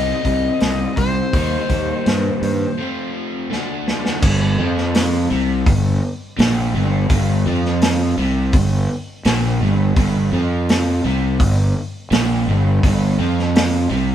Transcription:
0.00 0.11 C2 loud
0.00 1.31 C3 medium
0.00 1.32 G3 medium
0.00 1.32 C4 medium
0.00 1.33 D#4 medium
0.00 1.01 D#5 medium
0.25 0.47 C2 medium
0.25 kick medium
0.25 open hi-hat soft
0.60 0.84 C2 medium
0.60 snare loud
0.60 open hi-hat medium
0.97 1.20 C2 medium
0.97 3.10 C5 medium
0.97 kick medium
0.97 open hi-hat medium
1.33 1.56 D#2 medium
1.33 2.76 D#3 medium
1.33 2.76 G3 medium
1.33 2.77 A#3 medium
1.33 2.77 D#4 medium
1.33 kick loud
1.33 open hi-hat medium
1.69 1.92 D#2 medium
1.69 kick medium
1.69 open hi-hat soft
2.06 2.28 G2 medium
2.06 snare loud
2.06 open hi-hat medium
2.42 2.64 G2 medium
2.42 open hi-hat soft
2.78 3.48 F3 medium
2.78 3.48 A3 medium
2.78 3.49 C4 medium
2.78 3.49 F4 medium
3.50 4.20 D3 medium
3.50 4.20 A3 medium
3.50 4.21 D4 medium
3.50 4.21 F#4 medium
3.50 snare medium
3.88 snare medium
4.05 snare medium
4.22 4.56 G1 medium
4.22 4.57 G2 loud
4.22 kick loud
4.22 crash loud
4.59 5.26 F2 medium
4.59 5.29 F3 loud
4.77 snare soft
4.94 snare loud
4.94 open hi-hat medium
5.31 5.64 C2 loud
5.31 5.65 C3 medium
5.66 6.00 G1 medium
5.66 5.95 G2 medium
5.66 kick loud
5.66 open hi-hat medium
6.38 6.72 A#1 loud
6.38 6.73 A#2 loud
6.38 snare loud
6.38 open hi-hat medium
6.74 7.07 G1 loud
6.74 7.09 G2 loud
7.09 7.43 G1 medium
7.09 7.45 G2 loud
7.09 kick loud
7.09 open hi-hat medium
7.46 8.13 F2 loud
7.46 8.17 F3 loud
7.65 snare soft
7.81 snare loud
7.81 open hi-hat medium
8.18 8.51 C2 medium
8.18 8.52 C3 loud
8.53 8.87 G1 medium
8.53 8.83 G2 medium
8.53 kick loud
8.53 open hi-hat medium
9.25 9.58 A#1 medium
9.25 9.60 A#2 loud
9.25 snare loud
9.25 open hi-hat medium
9.61 9.94 G1 medium
9.61 9.96 G2 loud
9.96 10.30 G1 loud
9.96 10.31 G2 loud
9.96 kick loud
9.96 open hi-hat medium
10.32 11.00 F2 loud
10.32 11.03 F3 medium
10.69 snare loud
10.69 open hi-hat medium
11.04 11.37 C2 medium
11.04 11.39 C3 loud
11.40 11.73 G1 medium
11.40 11.69 G2 medium
11.40 kick loud
11.40 open hi-hat medium
12.11 12.44 A#1 loud
12.11 12.46 A#2 loud
12.11 snare loud
12.11 open hi-hat medium
12.47 12.81 G1 medium
12.47 12.83 G2 loud
12.83 13.17 G1 loud
12.83 13.18 G2 loud
12.83 kick loud
12.83 open hi-hat medium
13.19 13.87 F2 medium
13.19 13.90 F3 loud
13.39 snare soft
13.55 snare loud
13.55 open hi-hat medium
13.90 14.15 C2 medium
13.90 14.15 C3 medium

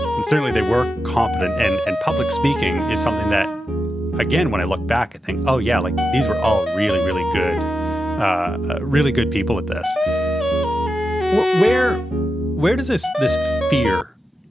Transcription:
0.00 0.15 D#2 medium
0.00 0.15 F#3 medium
0.00 0.15 A#3 medium
0.00 0.15 C#4 medium
0.00 0.15 F4 medium
0.00 0.16 G#4 medium
0.05 0.26 A#4 medium
0.26 0.52 G#4 medium
0.49 0.89 D#2 medium
0.49 0.89 F#3 soft
0.49 0.90 A#3 medium
0.49 0.90 C#4 medium
0.49 0.94 F#4 loud
0.49 0.90 G#4 medium
0.49 0.90 F5 soft
0.95 1.76 D#2 medium
0.95 1.76 F#3 medium
0.95 1.76 A#3 medium
0.95 1.76 C#4 medium
0.95 1.76 F4 medium
0.95 1.76 A#4 medium
1.18 1.43 F#5 medium
1.41 1.63 D#5 medium
1.64 1.86 C#5 medium
1.86 2.11 D#5 medium
2.07 2.48 D#2 medium
2.07 2.49 F#3 medium
2.07 2.49 A#3 medium
2.07 2.49 C#4 medium
2.07 2.49 F4 medium
2.07 2.49 A#4 medium
2.07 2.34 C#5 medium
2.33 2.58 A#4 medium
2.53 3.34 D#2 medium
2.53 3.35 F#3 medium
2.53 3.35 A#3 medium
2.53 3.35 C#4 medium
2.53 3.35 F4 medium
2.53 2.80 G#4 medium
2.53 3.35 A#4 medium
2.78 3.66 D#4 loud
3.67 4.08 D#2 medium
3.67 4.08 F#3 medium
3.67 4.08 A#3 medium
3.67 4.08 C#4 medium
3.67 4.09 F4 medium
3.67 4.09 G#4 medium
4.13 4.94 D#2 medium
4.13 4.94 F#3 medium
4.13 4.94 A#3 medium
4.13 4.94 C#4 medium
4.13 4.94 F4 medium
4.13 4.94 G#4 medium
4.36 4.58 D#5 medium
4.59 4.80 G#5 medium
5.27 5.68 D#2 medium
5.27 5.68 F#3 medium
5.27 5.68 A#3 medium
5.27 5.68 C#4 medium
5.27 5.68 F4 medium
5.27 5.69 G#4 medium
5.73 6.54 D#2 medium
5.73 6.54 F#3 medium
5.73 6.54 A#3 medium
5.73 6.54 C#4 medium
5.73 6.55 F4 medium
5.73 6.55 A#4 medium
5.97 6.22 F#5 loud
6.21 6.42 D#5 medium
6.44 6.65 C#5 medium
6.66 6.88 D#5 medium
6.87 7.28 D#2 medium
6.87 7.28 F#3 medium
6.87 7.28 A#3 medium
6.87 7.28 C#4 medium
6.87 7.28 F4 medium
6.87 7.28 A#4 medium
6.87 7.13 C#5 loud
7.12 7.36 A#4 medium
7.32 8.13 D#2 medium
7.32 8.14 F#3 medium
7.32 8.14 A#3 medium
7.32 8.14 C#4 medium
7.32 8.14 F4 medium
7.32 7.60 G#4 medium
7.32 8.14 A#4 medium
7.58 8.46 D#4 medium
8.46 8.87 D#2 medium
8.46 8.87 F#3 medium
8.46 8.87 A#3 medium
8.46 8.87 C#4 medium
8.46 8.88 F4 medium
8.46 8.88 G#4 medium
8.92 9.73 D#2 medium
8.92 9.73 F#3 medium
8.92 9.73 A#3 medium
8.92 9.74 C#4 medium
8.92 9.74 F4 medium
8.92 9.74 A#4 medium
9.84 9.95 F#5 medium
9.96 10.42 D#5 loud
10.06 10.47 D#2 medium
10.06 10.47 F#3 medium
10.06 10.47 A#3 medium
10.06 10.47 C#4 medium
10.06 10.47 F4 medium
10.06 10.48 A#4 medium
10.41 10.66 C#5 loud
10.51 11.32 D#2 medium
10.51 11.33 F#3 medium
10.51 11.33 A#3 medium
10.51 11.33 C#4 medium
10.51 11.33 F4 medium
10.51 11.33 G#4 medium
10.64 10.88 A#4 medium
10.87 11.22 G#4 loud
11.21 12.09 F#4 loud
11.66 12.06 D#2 medium
11.66 12.06 F#3 medium
11.66 12.07 A#3 medium
11.66 12.07 C#4 medium
11.66 12.07 A#4 medium
11.66 12.07 F5 medium
12.10 12.92 D#2 medium
12.10 12.92 F#3 medium
12.10 12.92 A#3 medium
12.10 12.92 C#4 medium
12.10 12.93 F4 medium
12.10 12.93 G#4 medium
13.03 13.14 F#5 medium
13.15 13.59 D#5 loud
13.26 13.67 D#2 medium
13.26 13.67 F#3 medium
13.26 13.67 A#3 medium
13.26 13.67 C#4 medium
13.26 13.67 F4 medium
13.26 13.67 A#4 medium
13.61 13.83 C#5 medium
13.72 14.01 D#2 medium
13.72 14.01 F#3 medium
13.72 14.01 A#3 medium
13.72 14.01 C#4 medium
13.72 14.01 F4 medium
13.72 14.01 A#4 medium
13.84 14.01 A#4 loud

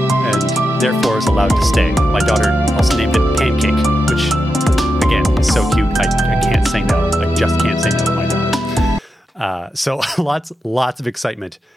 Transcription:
0.00 0.09 C3 medium
0.00 0.18 C3 loud
0.00 0.33 E3 medium
0.00 1.03 G3 medium
0.00 0.80 A3 loud
0.00 5.68 A3 medium
0.00 0.33 C4 medium
0.00 1.93 G4 medium
0.00 1.93 E5 medium
0.09 1.25 C3 medium
0.09 5.68 D5 medium
0.09 0.27 C6 medium
0.09 closed hi-hat medium
0.33 1.50 E3 medium
0.33 0.51 E6 medium
0.33 closed hi-hat medium
0.41 closed hi-hat medium
0.49 closed hi-hat medium
0.56 1.00 D6 medium
0.56 closed hi-hat medium
0.80 1.97 A3 loud
0.80 closed hi-hat medium
1.03 1.97 C4 medium
1.03 1.21 C6 medium
1.03 finger snap medium
1.03 cross-stick loud
1.03 snare loud
1.03 closed hi-hat medium
1.27 1.49 C2 loud
1.27 1.97 C3 medium
1.27 1.44 B5 medium
1.27 kick medium
1.27 closed hi-hat medium
1.50 1.61 E2 loud
1.50 1.94 C6 medium
1.50 kick loud
1.50 closed hi-hat medium
1.62 1.73 C2 loud
1.62 kick loud
1.73 1.96 B1 loud
1.73 1.97 G3 medium
1.73 kick loud
1.73 closed hi-hat medium
1.97 2.76 D2 loud
1.97 3.13 D3 medium
1.97 5.68 F4 medium
1.97 5.68 C5 medium
1.97 3.10 F5 loud
1.97 2.15 D6 medium
1.97 kick loud
1.97 closed hi-hat medium
2.20 3.38 F3 medium
2.20 2.38 F6 medium
2.20 closed hi-hat medium
2.28 closed hi-hat medium
2.36 closed hi-hat soft
2.43 2.88 F6 medium
2.43 closed hi-hat medium
2.67 3.85 C4 loud
2.67 closed hi-hat medium
2.79 3.13 D2 loud
2.79 kick loud
2.90 4.08 D4 medium
2.90 3.08 E6 medium
2.90 finger snap medium
2.90 snare loud
2.90 closed hi-hat medium
3.14 4.51 D2 loud
3.14 3.83 D3 medium
3.14 3.36 A4 medium
3.14 3.32 D6 medium
3.14 kick medium
3.14 closed hi-hat medium
3.37 3.82 E6 medium
3.37 closed hi-hat medium
3.61 4.78 A3 medium
3.61 closed hi-hat medium
3.85 5.00 D3 medium
3.85 4.02 D6 medium
3.85 closed hi-hat medium
4.08 5.25 F3 medium
4.08 4.25 F6 medium
4.08 closed hi-hat medium
4.31 4.75 E6 medium
4.31 closed hi-hat medium
4.55 5.72 C4 loud
4.55 closed hi-hat medium
4.61 closed hi-hat medium
4.67 5.00 D2 loud
4.67 kick loud
4.67 closed hi-hat soft
4.72 closed hi-hat soft
4.78 5.72 D4 medium
4.78 4.96 D6 medium
4.78 finger snap medium
4.78 cross-stick loud
4.78 snare loud
4.78 closed hi-hat medium
5.01 5.24 D2 loud
5.01 5.72 D3 medium
5.01 5.68 C6 medium
5.01 kick medium
5.01 closed hi-hat medium
5.25 5.36 D2 loud
5.25 kick loud
5.25 closed hi-hat medium
5.37 5.48 D2 loud
5.37 kick loud
5.48 5.71 D3 loud
5.48 5.72 A3 medium
5.48 kick loud
5.48 open hi-hat medium
5.72 6.32 E1 loud
5.72 6.88 E2 medium
5.72 8.99 G3 medium
5.72 8.99 E4 medium
5.72 8.99 B4 medium
5.72 8.99 E5 medium
5.72 6.85 G5 loud
5.72 5.90 E6 medium
5.72 kick loud
5.72 closed hi-hat medium
5.95 7.13 B2 medium
5.95 6.13 G6 medium
5.95 closed hi-hat medium
6.03 closed hi-hat medium
6.11 closed hi-hat medium
6.18 6.63 G6 medium
6.18 closed hi-hat medium
6.31 6.44 D1 loud
6.42 6.54 E1 medium
6.42 7.59 G3 loud
6.42 closed hi-hat medium
6.54 6.88 E1 loud
6.54 kick loud
6.65 7.83 B3 medium
6.65 6.83 E6 medium
6.65 finger snap loud
6.65 snare loud
6.65 closed hi-hat medium
6.89 7.58 E2 medium
6.89 7.68 E2 loud
6.89 7.11 D5 medium
6.89 7.07 D6 medium
6.89 kick medium
6.89 closed hi-hat medium
7.12 7.57 E6 medium
7.12 closed hi-hat medium
7.36 8.53 E3 medium
7.36 closed hi-hat medium
7.60 8.75 E2 medium
7.60 7.77 E6 medium
7.60 closed hi-hat medium
7.83 8.99 B2 medium
7.83 8.01 G6 medium
7.83 closed hi-hat medium
7.91 closed hi-hat medium
7.99 closed hi-hat soft
8.06 8.50 E6 medium
8.06 closed hi-hat medium
8.30 8.99 G3 loud
8.30 closed hi-hat medium
8.53 8.99 B3 medium
8.53 8.71 B5 medium
8.53 finger snap loud
8.53 cross-stick loud
8.53 snare loud
8.53 closed hi-hat medium
8.76 8.99 E1 loud
8.76 8.99 E2 medium
8.76 8.94 A5 medium
8.76 kick medium
8.76 closed hi-hat medium

